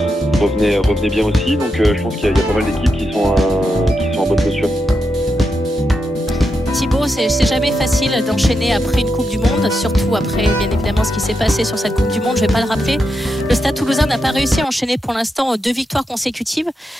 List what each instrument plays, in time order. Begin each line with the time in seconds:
Already playing: grand piano F3 C4 E4 G4 G#4 A4 B4, tonewheel organ F3 E4 A4, vibraphone D5
0.02 grand piano A4
0.08 open hi-hat, muted conga
0.21 fingered electric bass D2, closed hi-hat
0.33 fingered electric bass C2, vibraphone C5, kick, snare, high conga
0.46 closed hi-hat
0.58 fingered electric bass G1, tonewheel organ D4, open hi-hat, high conga
0.71 closed hi-hat
0.84 fingered electric bass F1, vibraphone C5, kick, closed hi-hat, muted conga
0.97 closed hi-hat
1.09 open hi-hat
1.22 fingered electric bass A1, closed hi-hat
1.32 grand piano F3 C4 E4 A4, kick, snare, high conga
1.47 fingered electric bass F2, closed hi-hat
1.60 horn section A3 F4 A4, open hi-hat
1.73 fingered electric bass E2, closed hi-hat
1.85 fingered electric bass F2, kick, closed hi-hat, muted conga, low conga
1.97 closed hi-hat
2.10 open hi-hat, muted conga, low conga
2.22 fingered electric bass F1, grand piano F3 C4 E4 G4, closed hi-hat
2.35 horn section D4 E4 A4, kick, snare, high conga
2.48 fingered electric bass F1, closed hi-hat
2.60 fingered electric bass E1, grand piano E3 B3 D4 G4, tonewheel organ E3 G4, open hi-hat, high conga
2.74 fingered electric bass F#1, closed hi-hat
2.86 fingered electric bass E1, kick, closed hi-hat
2.99 closed hi-hat
3.12 vibraphone E5, open hi-hat
3.24 fingered electric bass E1, closed hi-hat
3.36 grand piano E3 B3 D4 G4, kick, snare, high conga
3.50 fingered electric bass G1, closed hi-hat
3.61 grand piano E3 B3 D4 G4, open hi-hat, low conga
3.73 fingered electric bass A1, grand piano E3 B3 D4 G4, closed hi-hat, low conga
3.87 vibraphone D5, muted fingered electric bass stroke, kick, closed hi-hat, muted conga
3.98 fingered electric bass E2, grand piano E3 B3 D4 G4, closed hi-hat
4.13 open hi-hat, muted conga
4.26 fingered electric bass A1, closed hi-hat
4.38 fingered electric bass G1, vibraphone B4, kick, snare, high conga
4.51 closed hi-hat
4.63 fingered electric bass F#1, open hi-hat, high conga
4.76 closed hi-hat
4.89 fingered electric bass E1, vibraphone B4, kick, closed hi-hat, muted conga
5.01 closed hi-hat
5.14 open hi-hat
5.27 fingered electric bass B1, closed hi-hat
5.38 grand piano E3 B3 D4 G4, muted fingered electric bass stroke, kick, snare, high conga
5.52 fingered electric bass E2, closed hi-hat
5.65 open hi-hat
5.78 fingered electric bass D2, closed hi-hat
5.90 fingered electric bass E2, kick, closed hi-hat, muted conga, low conga
6.03 closed hi-hat
6.15 open hi-hat, muted conga, low conga
6.27 fingered electric bass E1, grand piano E3 B3 D4 G4, closed hi-hat
6.41 kick, snare, high conga
6.53 fingered electric bass E1, closed hi-hat
6.66 fingered electric bass C2, grand piano C3 C4 E4 B4, tonewheel organ C3 C4 E4, open hi-hat, high conga
6.79 fingered electric bass B1, closed hi-hat
6.91 fingered electric bass C2, kick, closed hi-hat, muted conga
7.04 closed hi-hat
7.16 vibraphone D5, open hi-hat
7.29 fingered electric bass C2, closed hi-hat
7.42 grand piano C3 C4 E4 A4, kick, snare, high conga
7.55 fingered electric bass B1, closed hi-hat
7.67 grand piano C3 C4 E4 G4, open hi-hat, low conga
7.80 fingered electric bass C2, grand piano C3 C4 E4 D5, closed hi-hat, low conga
7.93 vibraphone C5, muted fingered electric bass stroke, kick, closed hi-hat, muted conga
8.05 grand piano C3 C4 E4 C5, fingered electric bass C3, snare, closed hi-hat
8.18 open hi-hat, muted conga
8.31 fingered electric bass G2, closed hi-hat
8.43 fingered electric bass E2, kick, snare, high conga
8.57 closed hi-hat
8.68 fingered electric bass F#1, vibraphone B4, open hi-hat, high conga
8.82 closed hi-hat
8.93 fingered electric bass G1, tonewheel organ G3 B4, kick, closed hi-hat
9.07 closed hi-hat
9.19 open hi-hat
9.32 fingered electric bass B1, closed hi-hat
9.43 grand piano G3 D4 E4 A#4, muted fingered electric bass stroke, kick, snare, high conga
9.51 grand piano B4
9.57 fingered electric bass G2, closed hi-hat
9.70 horn section E4 G4 B4, open hi-hat
9.83 fingered electric bass E2, closed hi-hat
9.95 fingered electric bass G2, kick, snare, muted conga
10.21 high tom, muted conga, low conga
10.33 fingered electric bass G1, grand piano G3 D4 E4 F#4, high tom
10.46 horn section E4 G4 B4, kick, mid tom, high conga
10.59 fingered electric bass G1
10.71 fingered electric bass E1, floor tom, high conga
10.84 fingered electric bass F#1, floor tom
10.96 fingered electric bass G1, tonewheel organ G3 A4 B4 F#5, grand piano G3 F#4 A4 B4, kick, closed hi-hat
11.10 closed hi-hat
11.22 fingered electric bass G1, open hi-hat
11.36 closed hi-hat
11.47 fingered electric bass A1, vibraphone G4, kick, snare, high conga
11.60 grand piano G3 G4 A4 D5, closed hi-hat
11.73 open hi-hat
11.86 closed hi-hat, low conga
11.98 fingered electric bass G2, vibraphone B4, kick, closed hi-hat, muted conga
12.10 snare, closed hi-hat
12.23 grand piano G3 F#4 A4 B4, open hi-hat, muted conga
12.36 fingered electric bass F#2, closed hi-hat
12.49 fingered electric bass G2, vibraphone A4, kick, snare, high conga
12.62 closed hi-hat
12.74 fingered electric bass D2, grand piano G3 F#4 A4 D5, vibraphone G4, open hi-hat, high conga
12.88 fingered electric bass B1, closed hi-hat
13.00 fingered electric bass C2, tonewheel organ D#3 C4 D5, kick, closed hi-hat, muted conga
13.13 closed hi-hat
13.25 fingered electric bass C2, open hi-hat
13.38 grand piano C3 C4 D#4 D5, closed hi-hat
13.50 fingered electric bass C2, kick, snare, high conga
13.63 closed hi-hat
13.76 open hi-hat
13.88 grand piano C3 C4 D#4 D5, closed hi-hat
14.00 fingered electric bass C3, kick, closed hi-hat, muted conga
14.13 snare, closed hi-hat
14.26 open hi-hat, muted conga, low conga
14.39 fingered electric bass C2, closed hi-hat
14.52 grand piano C3 C4 D#4 C#5, kick, snare, high conga
14.59 grand piano D5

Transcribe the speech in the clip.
revenait, bien aussi. Donc euh, je pense qu'il y, a pas mal d'équipes qui, sont euh, qui sont en bonne posture. Thibaut, c'est jamais facile d'enchaîner après une Coupe du Monde, surtout après, bien évidemment, ce qui s'est passé sur cette Coupe du Monde. Je ne vais pas le rappeler. Le Stade toulousain n'a pas réussi à enchaîner pour l'instant deux victoires consécutives.